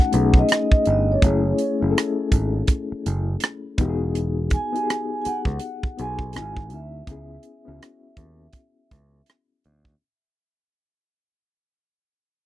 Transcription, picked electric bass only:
0.14 B1
0.87 G1
1.23 F#1
1.82 F#1
2.33 G#1
2.92 muted picked electric bass stroke
3.07 F#1
3.79 E1
5.26 muted picked electric bass stroke
5.46 C#2
5.84 muted picked electric bass stroke
5.99 B1
6.36 G#1
6.73 D2
7.08 C#2
7.68 C#2
8.18 D#2
8.92 C#2
9.66 D2

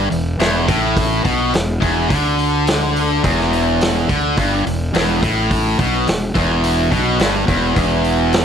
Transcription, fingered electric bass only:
Already playing: G1
0.12 E1
0.40 E1
0.68 A1
1.25 B1
1.55 E1
1.82 E1
2.10 D2
3.24 E1
4.09 D2
4.38 G1
4.67 E1
4.95 E1
5.23 A1
5.79 B1
6.08 E1
6.35 E1
6.92 B1
7.20 G1
7.49 E1
7.77 E1

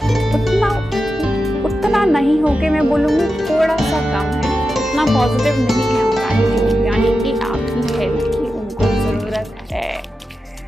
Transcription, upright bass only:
0.00 A1
1.23 G1
2.48 D2
3.79 D2
5.06 A1
6.30 G1
7.54 D2
8.79 G1

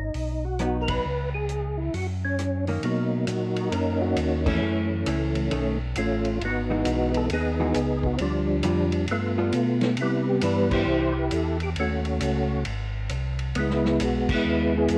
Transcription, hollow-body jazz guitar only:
0.60 F#3 B3 D#4
2.68 D#3 A#3 C#4
4.46 E3 A3 C#4
4.62 E3 A3 C#4
5.07 E3 A3 C#4
5.51 D#3 A3 C#4
6.70 E3 G#3 D#4 F#4
7.60 E3 G#3 D#4 F#4
8.64 D3 G3 C4 F4
9.38 G3 B3 F4 A4
10.43 E3 D4
13.56 B3

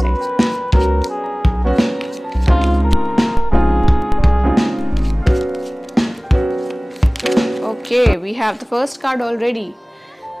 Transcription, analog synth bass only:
Already playing: B1
0.73 C#2
1.45 B1
2.35 B1
2.48 C#2
3.53 A#1
4.24 C2
4.92 G#1

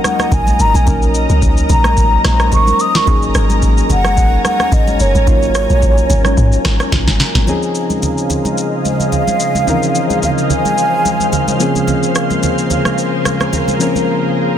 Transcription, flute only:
0.06 F#5
0.34 G#5
0.61 A#5
0.76 G#5
1.71 A#5
2.26 A#5
2.54 C#6
2.81 D#6
2.96 C#6
3.91 F#5
4.46 F#5
4.74 D#5
5.01 C#5
9.14 F5
10.24 F5
10.51 G#5

